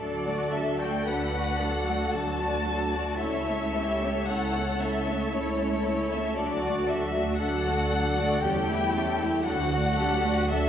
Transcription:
0.00 0.96 D2 soft
0.00 0.26 F#3 soft
0.00 0.27 D4 soft
0.00 0.25 A4 soft
0.00 1.04 A4 soft
0.00 0.51 D5 medium
0.27 0.55 A3 soft
0.27 0.55 F#4 soft
0.27 0.55 D5 soft
0.53 0.82 F#3 soft
0.53 0.82 D4 soft
0.53 0.82 A4 soft
0.53 0.81 E5 soft
0.80 1.08 A3 soft
0.80 1.08 F#4 soft
0.80 1.08 D5 soft
0.80 1.07 G5 medium
1.06 2.02 D2 soft
1.06 1.33 F#3 soft
1.06 1.33 D4 soft
1.06 1.33 A4 soft
1.06 1.61 B4 soft
1.06 2.14 F#5 medium
1.34 1.61 A3 soft
1.34 1.61 F#4 soft
1.34 1.62 D5 soft
1.59 1.88 F#3 soft
1.59 1.88 D4 soft
1.59 1.87 A4 soft
1.59 2.14 A4 soft
1.86 2.15 A3 soft
1.86 2.14 F#4 soft
1.86 2.15 F#4 soft
1.86 2.14 D5 soft
2.11 3.09 D2 soft
2.11 2.39 F#3 soft
2.11 2.39 D4 soft
2.11 3.22 F#4 soft
2.11 2.38 A4 soft
2.11 3.21 A5 medium
2.40 2.68 A3 soft
2.40 2.67 F#4 soft
2.40 2.68 F#4 soft
2.40 2.68 D5 soft
2.66 2.95 F#3 soft
2.66 2.94 D4 soft
2.66 2.94 A4 soft
2.93 3.22 A3 soft
2.93 3.21 F#4 soft
2.93 3.22 F#4 soft
2.93 3.21 D5 soft
3.19 4.16 C#2 soft
3.19 3.47 C#4 soft
3.19 3.46 E4 soft
3.19 3.76 E4 soft
3.19 3.46 A4 soft
3.19 3.46 C#5 soft
3.19 4.26 E5 medium
3.47 3.76 A3 soft
3.47 3.74 C#4 soft
3.47 3.73 A4 soft
3.47 3.73 C#5 soft
3.74 4.01 C#4 soft
3.74 4.02 E4 soft
3.74 4.28 G4 soft
3.74 4.02 A4 soft
3.74 4.02 C#5 soft
4.02 4.29 A3 soft
4.02 4.28 C#4 soft
4.02 4.28 A4 soft
4.02 4.27 C#5 soft
4.27 5.21 C#2 soft
4.27 4.54 C#4 soft
4.27 4.54 E4 soft
4.27 4.52 A4 soft
4.27 5.34 A4 soft
4.27 4.52 C#5 soft
4.27 4.80 F#5 medium
4.53 4.82 A3 soft
4.53 4.79 C#4 soft
4.53 4.79 A4 soft
4.53 4.78 C#5 soft
4.80 5.07 C#4 soft
4.80 5.07 E4 soft
4.80 5.06 A4 soft
4.80 5.06 C#5 soft
4.80 5.34 E5 medium
5.07 5.35 A3 soft
5.07 5.34 C#4 soft
5.07 5.32 A4 soft
5.07 5.32 C#5 soft
5.33 6.26 C#2 soft
5.33 5.59 C#4 soft
5.33 6.36 E4 soft
5.33 5.59 E4 soft
5.33 5.57 A4 soft
5.33 6.12 C#5 medium
5.33 5.58 C#5 soft
5.59 5.87 A3 soft
5.59 5.86 C#4 soft
5.59 5.84 A4 soft
5.59 5.84 C#5 soft
5.85 6.13 C#4 soft
5.85 6.13 E4 soft
5.85 6.09 A4 soft
5.85 6.10 C#5 soft
6.10 6.39 A3 soft
6.10 6.34 A4 soft
6.10 6.37 C#5 soft
6.10 6.38 E5 medium
6.14 6.39 C#4 soft
6.35 6.61 A4 soft
6.35 6.88 D5 medium
6.39 7.29 D2 soft
6.39 6.63 F#3 soft
6.39 6.63 D4 soft
6.39 7.41 F#4 soft
6.61 6.88 F#4 soft
6.61 6.87 D5 soft
6.66 6.90 A3 soft
6.66 6.90 F#4 soft
6.87 7.15 D4 soft
6.87 7.13 A4 soft
6.87 7.40 E5 medium
6.91 7.15 F#3 soft
7.14 7.41 A3 soft
7.14 7.39 F#4 soft
7.14 7.41 F#4 soft
7.14 7.40 D5 soft
7.40 8.31 D2 soft
7.40 7.65 F#3 soft
7.40 7.65 D4 soft
7.40 8.42 A4 soft
7.40 7.64 A4 soft
7.40 8.40 F#5 medium
7.65 7.92 A3 soft
7.65 7.91 F#4 soft
7.65 7.92 F#4 soft
7.65 7.91 D5 soft
7.91 8.18 F#3 soft
7.91 8.18 D4 soft
7.91 8.17 A4 soft
8.18 8.43 A3 soft
8.18 8.43 F#4 soft
8.18 8.43 D5 soft
8.43 9.33 E2 medium
8.43 8.67 G3 soft
8.43 8.67 C#4 soft
8.43 8.94 G4 soft
8.43 8.66 G4 soft
8.43 8.67 A4 soft
8.43 9.46 G5 medium
8.69 8.94 A3 soft
8.69 8.94 E4 soft
8.69 8.95 E4 soft
8.69 8.94 G4 soft
8.94 9.20 G3 soft
8.94 9.20 C#4 soft
8.94 9.45 E4 soft
8.94 9.21 G4 soft
8.94 9.21 A4 soft
9.21 9.46 A3 soft
9.21 9.46 E4 soft
9.21 9.46 G4 soft
9.45 10.38 D2 medium
9.45 9.70 F#3 soft
9.45 9.70 D4 soft
9.45 9.96 F#4 soft
9.45 9.70 A4 soft
9.45 10.49 F#5 medium
9.73 9.99 A3 soft
9.73 9.98 F#4 soft
9.73 9.99 F#4 soft
9.73 9.99 D5 soft
9.98 10.24 F#3 soft
9.98 10.25 D4 soft
9.98 10.49 G4 soft
9.98 10.24 A4 soft
10.25 10.51 A3 soft
10.25 10.51 F#4 soft
10.25 10.51 D5 soft
10.50 10.68 D2 medium
10.50 10.68 F#3 soft
10.50 10.68 D4 soft
10.50 10.68 A4 medium
10.50 10.68 A4 soft
10.50 10.68 E5 medium

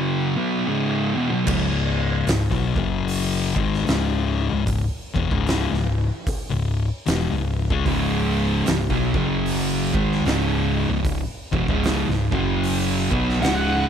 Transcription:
0.00 0.35 F#2 loud
0.00 0.35 C#3 loud
0.00 0.35 F#3 loud
0.36 0.66 B2 medium
0.36 0.67 F#3 medium
0.36 0.67 B3 loud
0.66 1.14 C#2 medium
0.66 1.14 G#2 medium
0.66 1.15 C#3 medium
1.14 1.30 E2 loud
1.14 1.29 B2 loud
1.30 1.44 B2 loud
1.30 1.45 F#3 loud
1.45 2.24 C#1 loud
1.45 2.24 C#2 medium
1.45 2.25 G#2 medium
1.45 2.26 C#3 medium
1.45 kick loud
1.45 crash loud
2.25 2.50 C#1 medium
2.25 2.49 C#2 medium
2.25 2.50 G#2 medium
2.25 open hi-hat medium
2.29 snare loud
2.49 2.75 B1 medium
2.49 2.74 B2 medium
2.49 2.74 F#3 loud
2.49 kick loud
2.75 3.52 F#1 medium
2.75 3.54 F#2 loud
2.75 3.54 C#3 loud
2.75 3.55 F#3 loud
2.75 kick loud
3.08 open hi-hat medium
3.55 3.85 G#1 loud
3.55 3.85 G#2 medium
3.55 3.86 D#3 medium
3.55 3.87 G#3 medium
3.55 kick loud
3.74 snare soft
3.85 4.48 C#1 medium
3.85 4.49 C#2 medium
3.85 4.50 G#2 medium
3.85 4.51 C#3 medium
3.85 snare loud
3.85 open hi-hat medium
4.50 4.89 C#1 medium
4.50 4.81 C#2 medium
4.50 4.82 G#2 medium
4.67 kick loud
4.67 open hi-hat medium
5.14 5.30 E1 loud
5.14 5.30 E2 medium
5.14 5.30 B2 loud
5.14 kick loud
5.31 5.69 C#1 medium
5.31 5.70 C#2 medium
5.31 5.70 G#2 medium
5.31 5.70 C#3 loud
5.31 kick loud
5.47 snare loud
5.47 open hi-hat medium
5.71 6.08 C#1 medium
5.71 6.05 C#2 medium
5.71 6.05 G#2 medium
5.71 snare soft
6.27 kick loud
6.27 open hi-hat medium
6.50 6.88 C#1 medium
6.50 6.84 C#2 medium
6.50 6.85 G#2 medium
7.06 7.29 E1 medium
7.06 7.29 E2 medium
7.06 7.29 B2 loud
7.06 snare loud
7.06 open hi-hat medium
7.31 7.68 C#1 medium
7.31 7.65 C#2 medium
7.31 7.65 G#2 medium
7.70 7.85 C#2 loud
7.70 7.85 C#3 medium
7.70 7.86 G#3 loud
7.70 kick loud
7.86 8.62 C#1 loud
7.86 8.65 C#2 medium
7.86 8.65 G#2 medium
7.86 8.65 C#3 medium
7.86 kick loud
7.86 open hi-hat medium
8.66 8.89 C#1 medium
8.66 8.90 C#2 medium
8.66 8.90 G#2 medium
8.66 snare loud
8.66 open hi-hat medium
8.90 9.13 B1 medium
8.90 9.13 B2 medium
8.90 9.13 F#3 loud
8.90 kick loud
9.14 9.90 F#1 loud
9.14 9.92 F#2 loud
9.14 9.92 C#3 loud
9.14 9.93 F#3 loud
9.14 kick loud
9.46 open hi-hat medium
9.94 10.23 G#1 loud
9.94 10.24 G#2 medium
9.94 10.24 D#3 medium
9.94 10.24 G#3 medium
9.94 kick loud
10.12 snare soft
10.24 10.85 C#1 medium
10.24 10.89 C#2 medium
10.24 10.89 G#2 loud
10.24 10.89 C#3 loud
10.24 snare loud
10.24 open hi-hat medium
10.89 11.26 C#1 medium
10.89 11.19 C#2 medium
10.89 11.20 G#2 medium
11.05 kick loud
11.05 open hi-hat medium
11.52 11.67 E1 loud
11.52 11.67 E2 medium
11.52 11.68 B2 loud
11.52 kick loud
11.68 12.05 C#1 loud
11.68 12.07 C#2 medium
11.68 12.07 G#2 loud
11.68 12.08 C#3 loud
11.68 kick loud
11.83 snare loud
11.83 open hi-hat medium
12.08 12.30 C#1 medium
12.08 12.32 C#2 medium
12.08 12.33 G#2 medium
12.08 snare soft
12.32 13.08 F#1 medium
12.32 13.10 F#2 loud
12.32 13.11 C#3 loud
12.32 13.11 F#3 loud
12.32 kick loud
12.63 open hi-hat medium
13.11 13.40 B1 loud
13.11 13.41 B2 medium
13.11 13.42 F#3 medium
13.11 13.42 B3 medium
13.11 kick medium
13.29 snare soft
13.42 13.87 C#1 medium
13.42 13.89 C#2 medium
13.42 13.89 G#2 medium
13.42 13.89 C#3 medium
13.42 13.89 F#5 medium
13.42 snare loud
13.42 open hi-hat medium

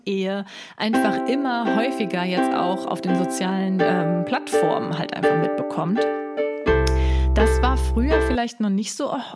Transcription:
0.93 1.65 C4 medium
0.93 1.65 E4 medium
0.93 1.65 G4 medium
0.93 1.66 C5 medium
1.65 2.36 C4 medium
1.65 2.36 E4 medium
1.65 2.36 G4 medium
1.65 2.37 C5 medium
2.37 3.07 C4 medium
2.37 3.08 E4 medium
2.37 3.07 G4 medium
2.37 3.08 C5 medium
3.07 3.79 C4 soft
3.07 3.79 E4 medium
3.07 3.79 G4 soft
3.07 3.80 C5 medium
3.79 4.51 D4 medium
3.79 4.52 G4 medium
3.79 4.53 A4 medium
3.79 4.52 D5 medium
4.52 5.22 D4 medium
4.52 5.22 G4 medium
4.52 5.23 A4 medium
4.52 5.22 D5 medium
5.23 5.95 D4 medium
5.23 5.95 G4 medium
5.23 5.97 A4 medium
5.23 5.96 D5 medium
5.95 6.38 D4 soft
5.95 6.38 G4 soft
5.95 6.37 A4 soft
5.95 6.36 D5 medium
6.37 6.65 D4 soft
6.37 6.66 A4 soft
6.37 6.67 D5 soft
6.66 8.36 C2 medium
6.66 7.38 E4 medium
6.66 7.38 G4 medium
6.66 7.38 A4 medium
6.66 7.38 C5 medium
7.38 8.10 E4 medium
7.38 8.10 G4 medium
7.38 8.10 A4 medium
7.38 8.11 C5 medium
8.10 8.36 E4 medium
8.10 8.36 G4 medium
8.10 8.36 A4 medium
8.10 8.36 C5 medium

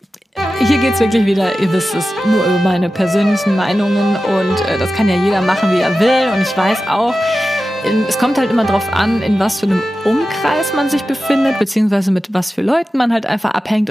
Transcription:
0.37 2.85 D3 medium
0.37 0.46 G4 medium
0.37 tabla na medium
0.37 tabla ge medium
0.44 0.53 E4 medium
0.44 0.59 G4 medium
0.51 1.15 G4 medium
0.61 1.22 G4 medium
0.61 tabla ge medium
0.89 tabla tin medium
0.89 tabla ge medium
1.00 1.63 G3 medium
1.15 tabla na soft
1.40 1.65 A4 medium
1.40 tabla te medium
1.63 3.47 G3 medium
1.63 1.93 A4 medium
1.63 tabla te medium
1.82 2.07 A4 soft
1.91 2.19 G4 medium
1.91 tabla na medium
2.06 2.33 G4 medium
2.18 2.70 C5 medium
2.18 tabla ke medium
2.26 4.72 G2 soft
2.31 2.80 C5 medium
2.44 tabla na medium
2.70 tabla ke medium
2.86 5.34 D3 medium
2.96 3.24 E5 medium
2.96 tabla tin medium
3.10 3.63 E5 medium
3.21 3.51 D5 medium
3.21 tabla na medium
3.47 4.11 G3 medium
3.47 3.66 C5 medium
3.47 tabla te medium
3.64 3.82 C5 soft
3.64 3.75 D5 medium
3.73 4.27 C5 medium
3.73 tabla te soft
3.82 3.88 D5 soft
3.88 4.67 C5 medium
3.99 tabla na medium
4.11 5.96 G3 medium
4.24 4.52 A4 medium
4.24 tabla te medium
4.50 5.32 G4 medium
4.50 tabla na medium
4.50 tabla ge medium
4.65 5.58 G4 medium
4.73 7.20 G2 medium
4.73 tabla ge medium
5.03 tabla tin medium
5.03 tabla ge medium
5.28 5.43 C5 medium
5.28 tabla na soft
5.35 7.81 D3 medium
5.41 5.59 D5 medium
5.41 tabla ke soft
5.53 5.67 D5 medium
5.53 tabla te medium
5.57 5.82 E5 medium
5.66 6.13 E5 medium
5.80 5.96 D5 medium
5.80 tabla te medium
5.95 6.58 G3 medium
5.95 6.08 E5 medium
6.05 6.22 G5 medium
6.05 tabla na medium
6.12 6.19 A5 soft
6.16 6.71 G5 medium
6.21 6.35 E5 medium
6.31 6.48 D5 medium
6.31 tabla ke medium
6.47 6.57 C5 medium
6.57 8.44 G3 medium
6.57 6.74 D5 medium
6.57 tabla na medium
6.69 6.94 D5 medium
6.69 6.84 G5 medium
6.82 tabla ke soft
7.09 7.36 E5 medium
7.09 tabla tin medium
7.20 9.67 G2 medium
7.20 7.75 E5 medium
7.34 7.60 D5 medium
7.34 tabla na soft
7.59 7.84 C5 medium
7.59 tabla te medium
7.73 7.98 C5 soft
7.81 10.27 D3 soft
7.81 8.39 C5 medium
7.87 tabla te medium
8.00 8.79 C5 medium
8.12 tabla na medium
8.38 8.65 A4 medium
8.38 tabla te medium
8.44 9.06 G3 soft
8.64 9.41 G4 medium
8.64 tabla na medium
8.64 tabla ge medium
8.76 9.50 G4 soft
8.90 tabla ge medium
9.06 10.89 G3 medium
9.15 tabla tin medium
9.15 tabla ge medium
9.41 tabla na medium
9.54 tabla ke soft
9.67 11.61 G2 medium
9.67 9.92 A4 medium
9.67 tabla te medium
9.80 10.06 A4 soft
9.92 10.22 A4 medium
9.92 tabla te medium
10.07 10.33 A4 medium
10.19 10.49 G4 medium
10.19 tabla te medium
10.27 11.61 D3 medium
10.32 10.58 G4 soft
10.32 tabla te soft
10.46 10.97 C5 medium
10.46 tabla ke medium
10.57 11.05 C5 medium
10.57 tabla te medium
10.71 tabla na medium
10.89 11.49 G3 medium
10.96 tabla ke medium
11.22 11.49 E5 medium
11.22 tabla tin medium
11.34 11.61 E5 medium
11.48 11.61 G3 medium
11.48 11.61 D5 medium
11.48 tabla na medium

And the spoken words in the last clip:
hier geht's wirklich wieder, ihr wisst es, nur über meine persönlichen Meinungen und äh, das kann ja jeder machen, wie er will. Und ich weiß auch, in, es kommt halt immer drauf an, in was für einem Umkreis man sich befindet, beziehungsweise mit was für Leuten man halt einfach abhängt.